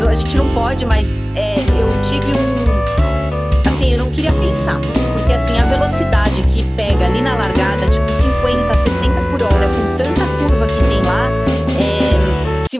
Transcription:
0.00 0.34 D#2 medium
0.00 0.99 D#3 medium
0.00 0.33 A#3 medium
0.00 0.34 C4 medium
0.00 0.35 D#4 medium
0.00 0.36 G4 medium
0.00 0.99 G4 medium
0.00 0.36 C5 medium
0.05 kick medium
0.25 ride medium
0.34 1.03 F1 medium
0.34 1.63 G3 medium
0.34 1.64 C4 medium
0.34 1.65 D#4 medium
0.34 kick medium
0.34 ride medium
0.39 1.66 F4 medium
0.39 1.67 A4 medium
0.91 kick medium
0.91 ride medium
1.03 1.65 G#1 medium
1.56 snare medium
1.65 2.34 G1 loud
1.65 4.25 C#3 medium
1.65 4.23 G3 medium
1.65 2.29 G3 medium
1.65 4.24 B3 medium
1.65 kick loud
1.65 ride medium
1.69 4.26 F#4 medium
1.69 4.26 A4 medium
1.69 2.30 B4 medium
1.89 snare soft
2.22 ride medium
2.33 2.95 A1 medium
2.33 2.64 A3 medium
2.33 2.64 C#5 medium
2.33 snare loud
2.33 hi-hat pedal soft
2.33 ride medium
2.55 snare soft
2.66 3.00 B3 medium
2.66 3.00 D5 medium
2.66 kick medium
2.86 ride medium
2.98 3.60 D2 medium
2.98 3.30 C#4 medium
2.98 3.31 E5 loud
2.98 kick medium
2.98 ride medium
3.31 3.61 B3 medium
3.31 3.61 D5 medium
3.52 kick medium
3.52 ride medium
3.64 4.26 D2 medium
3.64 snare loud
3.64 hi-hat pedal soft
3.64 ride medium
3.83 kick medium
3.96 snare soft
4.18 snare soft
4.18 ride medium
4.26 4.91 C#2 loud
4.26 5.55 E3 medium
4.26 4.90 G#3 medium
4.26 5.56 B3 soft
4.26 5.57 C#4 medium
4.26 4.91 C#5 medium
4.26 kick loud
4.26 ride medium
4.30 5.57 D#3 soft
4.30 5.58 G#4 medium
4.83 ride medium
4.89 4.96 A#3 medium
4.89 4.96 D5 medium
4.94 5.60 B1 medium
4.94 5.29 B3 medium
4.94 5.29 D#5 medium
4.94 snare loud
4.94 hi-hat pedal soft
4.94 ride medium
5.16 snare soft
5.27 5.61 C#4 medium
5.27 5.61 E5 medium
5.27 kick medium
5.47 ride medium
5.56 6.21 F#1 medium
5.56 6.85 F#3 medium
5.56 6.86 A#3 medium
5.56 6.87 D4 medium
5.56 5.91 D4 medium
5.56 5.92 F#5 loud
5.56 kick medium
5.56 ride medium
5.61 6.88 E4 medium
5.61 6.89 A4 medium
5.92 6.22 C4 medium
5.92 6.22 E5 medium
6.13 kick medium
6.13 ride medium
6.25 6.87 C2 medium
6.25 snare loud
6.25 hi-hat pedal soft
6.25 ride medium
6.44 kick medium
6.57 snare soft
6.78 ride medium
6.87 7.52 B1 loud
6.87 7.55 F#3 medium
6.87 8.48 A3 medium
6.87 8.49 B3 medium
6.87 8.50 D4 medium
6.87 kick loud
6.87 ride medium
6.91 8.50 F#4 medium
6.91 7.58 A4 medium
6.91 8.51 B4 medium
7.43 ride medium
7.55 8.17 D2 medium
7.55 7.89 F#3 medium
7.55 7.90 B4 medium
7.55 snare loud
7.55 hi-hat pedal soft
7.55 ride medium
7.77 snare soft
7.88 8.22 A3 medium
7.88 8.22 C#5 medium
7.88 kick medium
8.08 ride medium
8.19 8.82 E1 medium
8.19 8.87 B3 medium
8.19 8.88 D5 loud
8.19 kick medium
8.19 ride medium
8.51 9.50 A3 soft
8.51 9.50 B3 soft
8.51 9.47 D4 soft
8.51 9.51 F#4 soft
8.51 9.51 B4 soft
8.73 kick medium
8.73 ride medium
8.86 9.47 F2 medium
8.86 9.38 F#3 medium
8.86 9.38 B4 loud
8.86 snare loud
8.86 hi-hat pedal soft
8.86 ride medium
9.04 kick medium
9.38 9.52 G3 medium
9.38 9.53 B4 medium
9.38 ride medium
9.47 10.13 E2 loud
9.47 9.98 E3 medium
9.47 10.77 G3 medium
9.47 10.77 D4 medium
9.47 10.78 E4 medium
9.47 kick loud
9.47 ride medium
9.51 9.98 G4 medium
9.51 10.80 B4 medium
9.51 10.79 F#5 medium
9.72 snare soft
9.99 10.05 E3 soft
9.99 10.06 G#4 medium
10.04 10.18 F#3 medium
10.04 10.18 A4 medium
10.04 ride medium
10.16 10.78 D2 loud
10.16 10.51 G3 medium
10.16 10.50 B4 medium
10.16 snare loud
10.16 hi-hat pedal soft
10.16 ride medium
10.38 snare soft
10.49 11.73 A3 medium
10.49 11.74 C#5 medium
10.49 kick medium
10.69 ride medium
10.78 11.43 A1 medium
10.78 12.07 A3 medium
10.78 12.08 C#4 medium
10.78 12.09 F#4 soft
10.78 kick medium
10.78 snare medium
10.83 12.10 A4 medium
10.83 12.10 B4 medium
11.02 snare soft
11.46 12.08 D#2 medium
11.46 snare medium
11.67 snare medium
11.73 11.80 A3 medium
11.73 11.82 C#5 medium
11.79 12.44 F#3 medium
11.79 12.45 B4 medium
11.79 snare medium
12.00 snare medium
12.08 12.67 D2 medium
12.08 12.67 A3 medium
12.08 12.67 D4 medium
12.08 12.67 E4 medium
12.08 kick loud
12.08 crash medium
12.13 12.67 F#4 medium
12.13 12.67 C#5 medium
12.44 12.67 F#3 medium
12.44 12.67 A4 medium

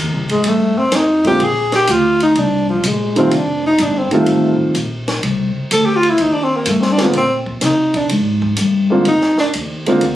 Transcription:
0.00 0.13 D#2 medium
0.13 0.28 C2 medium
0.29 0.44 A1 medium
0.29 0.49 G#3 medium
0.29 ride soft
0.44 0.75 G2 medium
0.44 0.80 A3 medium
0.44 ride medium
0.78 0.97 C4 medium
0.78 muted upright bass stroke soft
0.92 1.39 F2 medium
0.92 1.26 D#4 medium
0.92 snare soft
0.92 hi-hat pedal medium
0.92 ride medium
1.24 1.39 D3 medium
1.24 1.39 G#3 soft
1.24 1.39 A#3 soft
1.24 1.40 C4 soft
1.24 1.40 F4 medium
1.24 1.45 G4 medium
1.24 kick soft
1.24 ride soft
1.40 1.87 A#1 medium
1.40 1.75 G#4 medium
1.40 ride soft
1.72 1.92 G4 medium
1.72 snare soft
1.72 ride soft
1.87 2.34 D2 medium
1.87 2.22 F4 medium
1.87 hi-hat pedal medium
1.87 ride medium
2.20 2.40 D#4 medium
2.20 ride soft
2.35 2.82 C2 medium
2.35 2.69 D4 medium
2.35 ride medium
2.69 2.88 F3 medium
2.83 3.30 A#1 medium
2.83 3.17 G#3 medium
2.83 hi-hat pedal medium
2.83 ride medium
3.16 3.30 D#3 medium
3.16 3.30 G3 medium
3.16 3.31 A3 medium
3.16 3.31 C4 medium
3.16 3.36 C4 medium
3.16 3.31 F4 medium
3.16 ride soft
3.31 3.78 F1 medium
3.31 3.66 D4 medium
3.31 ride medium
3.67 3.84 D#4 medium
3.78 4.10 G1 medium
3.78 3.99 D4 medium
3.78 hi-hat pedal medium
3.78 ride medium
3.98 4.15 C4 medium
4.11 4.72 D#3 medium
4.11 4.72 G3 medium
4.11 4.72 A3 medium
4.11 4.60 A3 medium
4.11 4.72 C4 medium
4.11 4.73 F4 medium
4.11 muted upright bass stroke soft
4.11 ride soft
4.26 4.57 A1 medium
4.26 ride medium
4.59 muted upright bass stroke soft
4.74 5.21 A#1 medium
4.74 hi-hat pedal soft
4.74 ride medium
5.08 snare soft
5.08 ride soft
5.23 5.53 C2 medium
5.23 ride medium
5.56 muted upright bass stroke soft
5.71 6.17 D2 medium
5.71 5.87 A4 medium
5.71 hi-hat pedal medium
5.71 ride medium
5.86 5.97 G4 medium
5.96 6.11 F4 medium
6.03 ride soft
6.09 6.23 E4 medium
6.18 6.65 D#2 medium
6.18 6.34 D#4 medium
6.18 ride medium
6.33 6.45 D4 medium
6.43 6.58 C4 medium
6.56 6.71 A#3 medium
6.66 7.13 G2 medium
6.66 hi-hat pedal medium
6.66 ride medium
6.70 6.83 A3 medium
6.81 6.94 C4 medium
6.81 snare soft
6.92 7.06 D4 medium
6.98 7.13 D3 medium
6.98 7.13 G#3 soft
6.98 7.13 A#3 soft
6.98 7.14 C4 soft
6.98 7.14 F4 medium
6.98 snare soft
6.98 ride soft
7.05 7.13 B3 medium
7.13 7.61 A#2 medium
7.13 ride medium
7.17 7.36 C4 medium
7.46 kick soft
7.61 8.08 C3 medium
7.61 7.94 D#4 medium
7.61 snare soft
7.61 hi-hat pedal soft
7.61 ride medium
7.94 8.10 D4 medium
7.94 kick soft
7.94 ride soft
8.09 8.56 G#2 medium
8.09 ride medium
8.42 kick soft
8.56 9.04 G2 medium
8.56 hi-hat pedal medium
8.56 ride medium
8.90 9.04 D3 medium
8.90 9.04 G#3 medium
8.90 9.04 A#3 medium
8.90 9.04 C4 medium
8.90 9.05 F4 medium
9.05 9.36 F2 medium
9.05 9.37 D#4 medium
9.05 ride medium
9.21 snare soft
9.38 9.48 D4 medium
9.38 muted upright bass stroke soft
9.38 snare soft
9.53 10.00 D#2 medium
9.53 hi-hat pedal medium
9.53 ride medium
9.86 10.00 D3 medium
9.86 10.00 G#3 medium
9.86 10.00 A#3 medium
9.86 10.01 C4 medium
9.86 10.01 F4 medium
9.86 ride soft
10.01 10.15 D2 medium
10.01 ride medium

